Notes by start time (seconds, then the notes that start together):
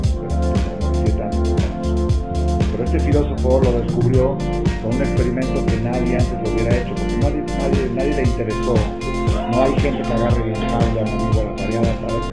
Already playing: C4
0.04 D2 D3 F3 A3 F4, kick, closed hi-hat
0.30 D2, closed hi-hat
0.42 closed hi-hat
0.55 D2, kick, snare, closed hi-hat
0.81 D2, closed hi-hat
0.94 closed hi-hat
1.06 D2, kick, closed hi-hat
1.32 D2, closed hi-hat
1.45 closed hi-hat
1.57 D2, kick, snare, closed hi-hat
1.83 D2, closed hi-hat
1.97 closed hi-hat
2.09 D2, kick, closed hi-hat
2.35 D2, closed hi-hat
2.48 closed hi-hat
2.60 D2, kick, snare, closed hi-hat
2.86 D2, closed hi-hat
2.99 closed hi-hat
3.12 D2, kick, closed hi-hat
3.37 D2, closed hi-hat
3.50 closed hi-hat
3.62 A1, kick, snare, closed hi-hat
3.88 D1, closed hi-hat, high tom
4.01 closed hi-hat, mid tom
4.14 G1 F3 G3 A#3 F4, kick, closed hi-hat
4.40 G1 D4, closed hi-hat
4.53 closed hi-hat
4.66 G1 A#3, kick, snare, closed hi-hat
4.91 G1 D4, closed hi-hat
5.04 closed hi-hat
5.17 G1 F3, kick, closed hi-hat
5.42 G1 D4, closed hi-hat
5.56 closed hi-hat
5.68 G1 A#3, kick, snare, closed hi-hat
5.93 G1 D4, closed hi-hat
6.06 closed hi-hat
6.19 G1 F3, kick, closed hi-hat
6.45 G1 D4, closed hi-hat
6.58 closed hi-hat
6.71 G1 A#3, kick, snare, closed hi-hat
6.96 G1 D4, closed hi-hat
7.09 closed hi-hat
7.21 G1 F3, kick, closed hi-hat
7.48 G1 D4, closed hi-hat
7.60 closed hi-hat
7.73 G1 A#3, kick, snare, closed hi-hat
7.99 G1 D4, closed hi-hat
8.12 closed hi-hat
8.24 F1 F3 A3 C4, kick, closed hi-hat
8.50 F1 F4, closed hi-hat
8.63 closed hi-hat
8.75 F1 C4, kick, snare, closed hi-hat
9.01 F1 F4, closed hi-hat
9.14 closed hi-hat
9.27 F1 F3, kick, closed hi-hat
9.53 F1 F4, closed hi-hat
9.65 closed hi-hat
9.77 F1 C4, kick, snare, closed hi-hat
10.04 F1 F4, closed hi-hat
10.17 closed hi-hat
10.30 F1 F3, kick, closed hi-hat
10.55 F1 F4, closed hi-hat
10.69 closed hi-hat
10.80 F1 C4, kick, snare, closed hi-hat
11.06 F1 F4, closed hi-hat
11.19 closed hi-hat
11.32 F1 F3, kick, closed hi-hat
11.58 F1 F4, closed hi-hat
11.71 closed hi-hat
11.83 F1 C4, kick, snare, closed hi-hat
12.09 F1 F4, closed hi-hat
12.22 closed hi-hat